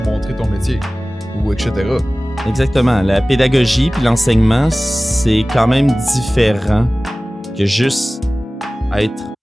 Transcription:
Already playing: F#3 A3 F#4 C#5 A5
0.03 F#1 F#2 F#3 A3 C#4 E4 A4 C#5 E5, kick, closed hi-hat
0.43 F#2 E3, kick, closed hi-hat
0.63 kick
0.82 A3, clap, closed hi-hat
1.21 C#4, closed hi-hat
1.40 C#2, kick
1.59 C#3 E3 G#3 B3 C#4 G#4 B5, closed hi-hat
1.99 C#2 B3, kick, closed hi-hat
2.38 G#3 G#5, clap, closed hi-hat
2.57 C#2, kick
2.76 E3 G#3 B3 C#4 E4 A#4, open hi-hat
3.15 G#1 G#2 F#3 G#3 B3 D#4 G#4 D#5 F#5 B5, kick, closed hi-hat
3.55 F#3 C#5, closed hi-hat
3.75 G#1, kick
3.94 B3, clap, closed hi-hat
4.32 B1 D#4, kick, closed hi-hat
4.52 kick
4.71 B2 F#3 A3 B3 D4 A4 D5, closed hi-hat
4.91 D2
5.11 B1 A3, kick, closed hi-hat
5.50 F#3 F#5, clap, closed hi-hat
5.69 E5
5.88 F#3 A3 B3 D4 A4 F#5, closed hi-hat
6.08 G#5
6.27 F#2 F#3 A3 C#4 E4 A4, kick, closed hi-hat
6.67 E3, kick, closed hi-hat
6.87 kick
7.06 A3, clap, closed hi-hat
7.44 C#4, closed hi-hat
7.83 C#3 G#3 B3 C#4 E4 B4, closed hi-hat
8.22 B3, kick, closed hi-hat
8.61 G#3 G#5, clap, closed hi-hat
8.81 kick
8.99 G#3 B3 C#4 E4 B4, closed hi-hat

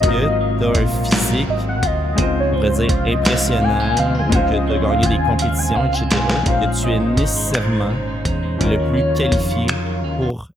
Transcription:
Already playing: G#3 C4 F4 D#5 F5
0.01 G#1 G#2 C3 F#3 A#3 D#4, kick, closed hi-hat
0.06 C4 F4 A#4
0.41 F#3
0.75 A#1 F4, kick, closed hi-hat
1.11 F#3, snare, closed hi-hat
1.47 G#1 C4 D#5
1.69 F#5
1.83 D2 F4 D#5, kick, closed hi-hat
2.04 D#5
2.15 C#2 C#3 F3 G#3 C4 D#4 F4, kick, closed hi-hat
2.21 F4 C5
2.40 C#5
2.54 G#3 C5
2.75 C#5
2.89 C2 F4, kick, closed hi-hat
2.94 F5
3.11 D#5
3.25 G#3, snare, closed hi-hat
3.47 F5
3.61 A#3 G#5
3.80 C4 G#5
3.96 D2 D#4 F5, closed hi-hat
4.15 F4 G#5
4.29 C#2 C#3 G#3 D#4, kick, closed hi-hat
4.35 F4 C5 F5
4.53 D#5
4.67 G#3 C#5
4.89 F5
5.03 D#2 F4 G#5, kick, closed hi-hat
5.24 G#5
5.39 G#3 F5, closed hi-hat
5.59 G#5
5.76 C#2 A#3 F5
5.93 C4 G#5
6.11 B1 F4, snare, closed hi-hat
6.29 snare
6.43 A#1 A#2 C#3 G#3 C#4 D#4, kick, closed hi-hat
6.47 G#3 D#4 F4 C5 F5
6.65 G#3
6.83 C#4 D#5
7.00 D#4
7.17 G#1 C#4, kick, closed hi-hat
7.36 G#3
7.48 C#5
7.53 A#2 C5, finger snap, closed hi-hat
7.73 G#3
7.90 C#4
8.08 D#4
8.25 E2 C#4, kick, closed hi-hat
8.43 G#3
8.57 D#3 F3 C#4 D#4 F4, kick, closed hi-hat
8.61 D#2 D#3 F4 A#4 C#5
8.80 F#3
8.97 C#4
9.15 F4
9.32 F2 C#4, kick, closed hi-hat
9.51 F#3
9.68 D#3, finger snap, closed hi-hat
9.86 F#3
10.04 D#2 C#4
10.22 F4

